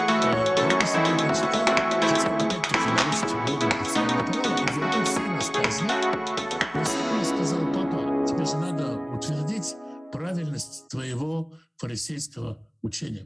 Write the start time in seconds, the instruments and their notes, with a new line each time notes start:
Already playing: ambient pad F#4 C#5 G#5, string machine C#6
0.08 synth keys E3 A3 F#4, soft synth lead E5, open hi-hat, high conga
0.22 closed hi-hat
0.33 soft synth lead C#5, kick
0.46 closed hi-hat
0.56 analog synth bass F#2, synth keys E3 A3 A4, open hi-hat
0.70 finger snap, closed hi-hat, high bongo
0.81 soft synth lead D#5, finger snap, kick
0.94 synth keys E3 A3 C4 E4, closed hi-hat, low conga
1.05 analog synth bass G#1, ambient pad G#4, open hi-hat
1.18 closed hi-hat, low conga
1.29 analog synth bass G#1, synth keys E3 A3 C4 F#4, soft synth lead E5, kick
1.43 closed hi-hat, high bongo
1.53 analog synth bass G#1, kick, open hi-hat
1.67 analog synth bass G#1, synth keys E3 A3 C4 F#4, finger snap, closed hi-hat, high bongo
1.77 finger snap, kick
1.91 closed hi-hat, high bongo
2.01 synth keys E3 A3 C4 E4, open hi-hat, high conga
2.15 closed hi-hat
2.26 kick
2.40 analog synth bass F#1, closed hi-hat, high conga
2.50 kick, open hi-hat
2.64 finger snap, closed hi-hat
2.74 synth keys E3 A3 C4 E4, finger snap, kick
2.88 analog synth bass D#1, closed hi-hat, low conga
2.99 clap, open hi-hat
3.12 closed hi-hat, high conga, low conga
3.22 analog synth bass C#2, synth keys C#3 B3 E4, ambient pad C#4, string machine C#6, kick
3.47 analog synth bass C#2, kick, open hi-hat
3.60 analog synth bass C#2, synth keys C#3 B3 E4, closed hi-hat
3.71 finger snap, kick
3.85 closed hi-hat
3.95 synth keys C#3 B3 D#4, open hi-hat, high conga
4.09 closed hi-hat
4.20 kick
4.33 closed hi-hat
4.44 analog synth bass G#1, synth keys C#3 B3 F#4, open hi-hat
4.57 closed hi-hat
4.68 finger snap, kick
4.81 synth keys C#3 A3 F#4, low conga
4.92 analog synth bass A1, ambient pad A3, open hi-hat
5.06 closed hi-hat, low conga
5.16 analog synth bass A1, synth keys C#3 A3 G#4, kick
5.25 ambient pad E5
5.41 analog synth bass A1, kick, open hi-hat
5.54 analog synth bass A1, synth keys C#3 A3 G#4, closed hi-hat
5.64 finger snap, kick
5.78 ambient pad B5, closed hi-hat
5.89 synth keys C#3 A3 F#4, open hi-hat
6.03 closed hi-hat
6.13 kick
6.27 closed hi-hat
6.37 analog synth bass E1, synth keys C#3 A3 A4, kick, open hi-hat
6.51 analog synth bass E2, closed hi-hat
6.61 finger snap, kick
6.75 synth keys C#3 A3 F#4, low conga
6.85 analog synth bass C#2, synth keys C#3 B3 E4, ambient pad C#4, kick, crash
6.94 ambient pad G#4
7.00 low conga
7.26 ambient pad D#5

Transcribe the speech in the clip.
Раби Шимон бен Шитах хотел опять-таки нарушить уголовно-процессуальное право и вернуть сына с казни. Но сын ему сказал, папа, тебе же надо утвердить правильность твоего фарисейского учения.